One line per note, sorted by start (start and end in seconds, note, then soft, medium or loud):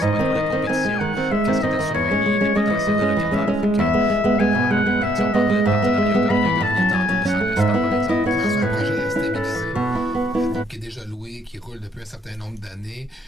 0.01 0.18 G#2 medium
0.01 0.66 D#5 loud
0.19 0.34 D#3 medium
0.19 0.34 C4 medium
0.35 0.51 D#3 medium
0.52 0.67 D#3 medium
0.52 0.67 C4 medium
0.67 0.83 D#3 medium
0.67 0.84 C4 medium
0.67 1.01 G#5 medium
0.85 1.10 G#3 medium
0.99 1.15 D#3 medium
0.99 1.33 F#5 loud
1.17 1.31 D#3 soft
1.17 1.31 C4 medium
1.31 1.57 G#3 medium
1.31 1.64 E5 medium
1.47 1.61 D#3 medium
1.47 1.62 C4 medium
1.63 1.77 D#3 medium
1.63 1.77 C4 medium
1.63 1.94 D#5 medium
1.79 1.94 D#3 medium
1.94 2.09 E2 medium
1.94 2.57 C#5 loud
2.11 2.24 G#3 medium
2.11 2.25 C#4 medium
2.26 2.39 G#3 medium
2.40 2.54 G#3 medium
2.40 2.54 C#4 medium
2.56 2.70 G#3 medium
2.56 2.70 C#4 medium
2.56 3.35 D#5 loud
2.70 2.95 E3 medium
2.87 3.00 G#3 medium
3.01 3.16 G#3 medium
3.01 3.16 C#4 medium
3.17 3.42 E3 medium
3.31 3.46 G#3 medium
3.31 3.46 C#4 medium
3.31 3.49 E5 medium
3.47 3.62 G#3 medium
3.47 3.62 C#4 medium
3.63 3.79 G#3 medium
3.79 3.94 E2 medium
3.79 4.41 E5 loud
3.93 4.08 G#3 medium
3.93 4.08 B3 medium
4.10 4.23 G#3 medium
4.24 4.38 G#3 medium
4.24 4.38 B3 medium
4.39 4.54 G#3 medium
4.39 4.54 B3 medium
4.39 4.72 G#5 loud
4.55 4.80 B2 medium
4.70 4.85 G#3 medium
4.70 5.05 F#5 loud
4.86 5.01 G#3 medium
4.86 5.01 B3 medium
5.01 5.27 B2 medium
5.01 5.35 E5 loud
5.18 5.33 G#3 medium
5.18 5.33 B3 medium
5.34 5.48 G#3 medium
5.34 5.49 B3 medium
5.34 5.66 D#5 loud
5.50 5.66 G#3 medium
5.66 5.81 G#2 medium
5.66 6.31 E5 loud
5.82 5.97 G#3 medium
5.82 5.97 B3 medium
5.98 6.13 G#3 medium
6.14 6.29 G#3 medium
6.14 6.29 B3 medium
6.30 6.44 G#3 medium
6.30 6.44 B3 medium
6.30 6.64 B5 loud
6.45 6.61 E3 medium
6.60 6.76 A2 medium
6.60 6.95 A5 loud
6.77 6.92 F#3 medium
6.77 6.92 C#4 medium
6.93 7.07 F#3 medium
6.93 7.26 G#5 loud
7.08 7.24 F#3 medium
7.08 7.24 C#4 medium
7.25 7.40 F#3 medium
7.25 7.40 C#4 medium
7.25 7.61 F#5 medium
7.41 7.58 A3 medium
7.57 7.74 G#2 medium
7.57 8.12 E5 loud
7.74 7.90 B3 medium
7.74 7.90 E4 medium
7.91 8.08 B3 medium
8.09 8.25 B3 medium
8.09 8.25 E4 medium
8.09 8.26 D#5 medium
8.26 8.42 B3 medium
8.26 8.42 E4 medium
8.26 8.64 C#5 medium
8.44 8.61 G#3 medium
8.62 8.79 A2 medium
8.62 9.36 B4 medium
8.80 8.96 C#4 soft
8.80 8.96 E4 medium
8.97 9.14 C#4 medium
9.15 9.33 C#4 soft
9.15 9.33 E4 soft
9.35 9.52 C#4 soft
9.35 9.53 E4 soft
9.35 9.73 A4 medium
9.55 9.74 E3 soft
9.74 9.94 B2 medium
9.74 10.37 F#4 medium
9.95 10.13 B3 soft
9.95 10.13 E4 medium
10.15 10.33 B3 soft
10.34 10.52 B3 soft
10.34 10.52 E4 soft
10.54 10.64 B3 soft
10.54 10.64 E4 soft
10.54 10.64 B4 medium